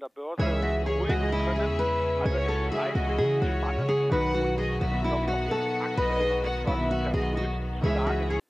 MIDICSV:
0, 0, Header, 1, 6, 480
1, 0, Start_track
1, 0, Key_signature, 4, "minor"
1, 0, Tempo, 465116
1, 407, Time_signature, 4, 2, 24, 8
1, 8667, End_track
2, 0, Start_track
2, 0, Title_t, "Violin section"
2, 0, Program_c, 0, 48
2, 407, Note_on_c, 0, 76, 103
2, 858, Note_off_c, 0, 76, 0
2, 886, Note_on_c, 0, 73, 84
2, 1114, Note_off_c, 0, 73, 0
2, 1122, Note_on_c, 0, 75, 94
2, 1575, Note_off_c, 0, 75, 0
2, 1604, Note_on_c, 0, 76, 92
2, 2284, Note_off_c, 0, 76, 0
2, 2328, Note_on_c, 0, 73, 108
2, 2778, Note_off_c, 0, 73, 0
2, 2801, Note_on_c, 0, 76, 94
2, 3031, Note_off_c, 0, 76, 0
2, 3046, Note_on_c, 0, 75, 80
2, 3497, Note_off_c, 0, 75, 0
2, 3529, Note_on_c, 0, 73, 90
2, 4207, Note_off_c, 0, 73, 0
2, 4247, Note_on_c, 0, 78, 108
2, 4698, Note_off_c, 0, 78, 0
2, 4726, Note_on_c, 0, 75, 87
2, 4954, Note_off_c, 0, 75, 0
2, 4968, Note_on_c, 0, 76, 87
2, 5418, Note_off_c, 0, 76, 0
2, 5444, Note_on_c, 0, 78, 90
2, 6124, Note_off_c, 0, 78, 0
2, 6164, Note_on_c, 0, 75, 118
2, 6616, Note_off_c, 0, 75, 0
2, 6645, Note_on_c, 0, 78, 85
2, 6874, Note_off_c, 0, 78, 0
2, 6885, Note_on_c, 0, 76, 80
2, 7336, Note_off_c, 0, 76, 0
2, 7367, Note_on_c, 0, 75, 84
2, 7595, Note_off_c, 0, 75, 0
2, 8087, Note_on_c, 0, 76, 104
2, 8538, Note_off_c, 0, 76, 0
2, 8566, Note_on_c, 0, 73, 85
2, 8667, Note_off_c, 0, 73, 0
2, 8667, End_track
3, 0, Start_track
3, 0, Title_t, "Nylon-string guitar"
3, 0, Program_c, 1, 24
3, 407, Note_on_c, 1, 73, 86
3, 612, Note_off_c, 1, 73, 0
3, 644, Note_on_c, 1, 66, 78
3, 850, Note_off_c, 1, 66, 0
3, 888, Note_on_c, 1, 68, 78
3, 1093, Note_off_c, 1, 68, 0
3, 1129, Note_on_c, 1, 66, 88
3, 1333, Note_off_c, 1, 66, 0
3, 1366, Note_on_c, 1, 64, 92
3, 1572, Note_off_c, 1, 64, 0
3, 1609, Note_on_c, 1, 68, 74
3, 1813, Note_off_c, 1, 68, 0
3, 1846, Note_on_c, 1, 71, 93
3, 2297, Note_off_c, 1, 71, 0
3, 2327, Note_on_c, 1, 73, 82
3, 2532, Note_off_c, 1, 73, 0
3, 2563, Note_on_c, 1, 69, 80
3, 2770, Note_off_c, 1, 69, 0
3, 2804, Note_on_c, 1, 68, 82
3, 3010, Note_off_c, 1, 68, 0
3, 3046, Note_on_c, 1, 66, 73
3, 3252, Note_off_c, 1, 66, 0
3, 3286, Note_on_c, 1, 68, 89
3, 3491, Note_off_c, 1, 68, 0
3, 3526, Note_on_c, 1, 66, 75
3, 3977, Note_off_c, 1, 66, 0
3, 4009, Note_on_c, 1, 68, 93
3, 4213, Note_off_c, 1, 68, 0
3, 4248, Note_on_c, 1, 71, 95
3, 4453, Note_off_c, 1, 71, 0
3, 4484, Note_on_c, 1, 66, 78
3, 4691, Note_off_c, 1, 66, 0
3, 4725, Note_on_c, 1, 68, 79
3, 4931, Note_off_c, 1, 68, 0
3, 4964, Note_on_c, 1, 66, 76
3, 5171, Note_off_c, 1, 66, 0
3, 5205, Note_on_c, 1, 64, 72
3, 5411, Note_off_c, 1, 64, 0
3, 5446, Note_on_c, 1, 66, 76
3, 5652, Note_off_c, 1, 66, 0
3, 5688, Note_on_c, 1, 69, 86
3, 6138, Note_off_c, 1, 69, 0
3, 6166, Note_on_c, 1, 71, 94
3, 6372, Note_off_c, 1, 71, 0
3, 6403, Note_on_c, 1, 68, 80
3, 6610, Note_off_c, 1, 68, 0
3, 6647, Note_on_c, 1, 66, 83
3, 6852, Note_off_c, 1, 66, 0
3, 6888, Note_on_c, 1, 64, 85
3, 7093, Note_off_c, 1, 64, 0
3, 7130, Note_on_c, 1, 66, 94
3, 7334, Note_off_c, 1, 66, 0
3, 7365, Note_on_c, 1, 68, 83
3, 7571, Note_off_c, 1, 68, 0
3, 7606, Note_on_c, 1, 66, 90
3, 7812, Note_off_c, 1, 66, 0
3, 8087, Note_on_c, 1, 73, 86
3, 8292, Note_off_c, 1, 73, 0
3, 8324, Note_on_c, 1, 66, 78
3, 8531, Note_off_c, 1, 66, 0
3, 8569, Note_on_c, 1, 68, 78
3, 8667, Note_off_c, 1, 68, 0
3, 8667, End_track
4, 0, Start_track
4, 0, Title_t, "String section"
4, 0, Program_c, 2, 48
4, 406, Note_on_c, 2, 49, 82
4, 406, Note_on_c, 2, 61, 77
4, 406, Note_on_c, 2, 64, 77
4, 406, Note_on_c, 2, 68, 91
4, 2307, Note_off_c, 2, 68, 0
4, 2326, Note_on_c, 2, 66, 91
4, 4208, Note_off_c, 2, 49, 0
4, 4208, Note_off_c, 2, 61, 0
4, 4208, Note_off_c, 2, 64, 0
4, 4227, Note_off_c, 2, 66, 0
4, 4246, Note_on_c, 2, 51, 75
4, 4246, Note_on_c, 2, 59, 86
4, 4246, Note_on_c, 2, 66, 94
4, 8048, Note_off_c, 2, 51, 0
4, 8048, Note_off_c, 2, 59, 0
4, 8048, Note_off_c, 2, 66, 0
4, 8086, Note_on_c, 2, 49, 81
4, 8086, Note_on_c, 2, 61, 76
4, 8086, Note_on_c, 2, 64, 75
4, 8087, Note_on_c, 2, 68, 90
4, 8667, Note_off_c, 2, 49, 0
4, 8667, Note_off_c, 2, 61, 0
4, 8667, Note_off_c, 2, 64, 0
4, 8667, Note_off_c, 2, 68, 0
4, 8667, End_track
5, 0, Start_track
5, 0, Title_t, "Synth keys"
5, 0, Program_c, 3, 88
5, 387, Note_on_c, 3, 49, 97
5, 396, Note_on_c, 3, 52, 98
5, 406, Note_on_c, 3, 56, 84
5, 415, Note_on_c, 3, 64, 87
5, 424, Note_on_c, 3, 68, 108
5, 587, Control_c, 3, 64, 127
5, 939, Note_off_c, 3, 49, 0
5, 943, Note_off_c, 3, 52, 0
5, 948, Note_off_c, 3, 56, 0
5, 952, Note_off_c, 3, 64, 0
5, 957, Note_off_c, 3, 68, 0
5, 1234, Note_on_c, 3, 49, 76
5, 1244, Note_on_c, 3, 52, 69
5, 1253, Note_on_c, 3, 56, 71
5, 1262, Note_on_c, 3, 64, 67
5, 1271, Note_on_c, 3, 68, 85
5, 1859, Note_off_c, 3, 49, 0
5, 1864, Note_off_c, 3, 52, 0
5, 1869, Note_off_c, 3, 56, 0
5, 1873, Note_off_c, 3, 64, 0
5, 1878, Note_off_c, 3, 68, 0
5, 3153, Note_on_c, 3, 49, 77
5, 3163, Note_on_c, 3, 52, 69
5, 3172, Note_on_c, 3, 56, 67
5, 3181, Note_on_c, 3, 64, 69
5, 3191, Note_on_c, 3, 68, 94
5, 3779, Note_off_c, 3, 49, 0
5, 3784, Note_off_c, 3, 52, 0
5, 3788, Note_off_c, 3, 56, 0
5, 3793, Note_off_c, 3, 64, 0
5, 3798, Note_off_c, 3, 68, 0
5, 4227, Note_on_c, 3, 47, 107
5, 4236, Note_on_c, 3, 51, 94
5, 4245, Note_on_c, 3, 54, 90
5, 4255, Note_on_c, 3, 63, 90
5, 4257, Control_c, 3, 64, 0
5, 4264, Note_on_c, 3, 66, 115
5, 4458, Control_c, 3, 64, 127
5, 4778, Note_off_c, 3, 47, 0
5, 4783, Note_off_c, 3, 51, 0
5, 4788, Note_off_c, 3, 54, 0
5, 4792, Note_off_c, 3, 63, 0
5, 4797, Note_off_c, 3, 66, 0
5, 5069, Note_on_c, 3, 47, 79
5, 5079, Note_on_c, 3, 51, 72
5, 5088, Note_on_c, 3, 54, 72
5, 5097, Note_on_c, 3, 59, 71
5, 5106, Note_on_c, 3, 66, 82
5, 5697, Note_off_c, 3, 47, 0
5, 5702, Note_off_c, 3, 51, 0
5, 5706, Note_off_c, 3, 54, 0
5, 5711, Note_off_c, 3, 59, 0
5, 5716, Note_off_c, 3, 66, 0
5, 6994, Note_on_c, 3, 47, 71
5, 7004, Note_on_c, 3, 51, 67
5, 7013, Note_on_c, 3, 54, 68
5, 7022, Note_on_c, 3, 59, 69
5, 7032, Note_on_c, 3, 66, 78
5, 7620, Note_off_c, 3, 47, 0
5, 7624, Note_off_c, 3, 51, 0
5, 7629, Note_off_c, 3, 54, 0
5, 7634, Note_off_c, 3, 59, 0
5, 7638, Note_off_c, 3, 66, 0
5, 8067, Note_on_c, 3, 49, 97
5, 8076, Note_on_c, 3, 52, 96
5, 8086, Note_on_c, 3, 56, 89
5, 8095, Note_on_c, 3, 64, 88
5, 8099, Control_c, 3, 64, 0
5, 8104, Note_on_c, 3, 68, 104
5, 8307, Control_c, 3, 64, 127
5, 8618, Note_off_c, 3, 49, 0
5, 8623, Note_off_c, 3, 52, 0
5, 8628, Note_off_c, 3, 56, 0
5, 8633, Note_off_c, 3, 64, 0
5, 8637, Note_off_c, 3, 68, 0
5, 8667, End_track
6, 0, Start_track
6, 0, Title_t, "808-style bass"
6, 0, Program_c, 4, 38
6, 406, Note_on_c, 4, 37, 115
6, 1097, Note_off_c, 4, 37, 0
6, 1126, Note_on_c, 4, 37, 112
6, 1726, Note_on_c, 4, 40, 99
6, 1742, Note_off_c, 4, 37, 0
6, 2296, Note_off_c, 4, 40, 0
6, 2326, Note_on_c, 4, 37, 113
6, 2787, Note_off_c, 4, 37, 0
6, 3046, Note_on_c, 4, 37, 110
6, 3286, Note_on_c, 4, 49, 99
6, 3302, Note_off_c, 4, 37, 0
6, 3514, Note_off_c, 4, 49, 0
6, 3526, Note_on_c, 4, 37, 112
6, 3886, Note_on_c, 4, 49, 98
6, 3902, Note_off_c, 4, 37, 0
6, 4228, Note_off_c, 4, 49, 0
6, 4246, Note_on_c, 4, 35, 116
6, 4938, Note_off_c, 4, 35, 0
6, 4966, Note_on_c, 4, 35, 104
6, 5657, Note_off_c, 4, 35, 0
6, 6166, Note_on_c, 4, 35, 117
6, 6857, Note_off_c, 4, 35, 0
6, 6886, Note_on_c, 4, 35, 105
6, 7347, Note_off_c, 4, 35, 0
6, 7366, Note_on_c, 4, 35, 109
6, 8057, Note_off_c, 4, 35, 0
6, 8086, Note_on_c, 4, 37, 112
6, 8667, Note_off_c, 4, 37, 0
6, 8667, End_track
0, 0, End_of_file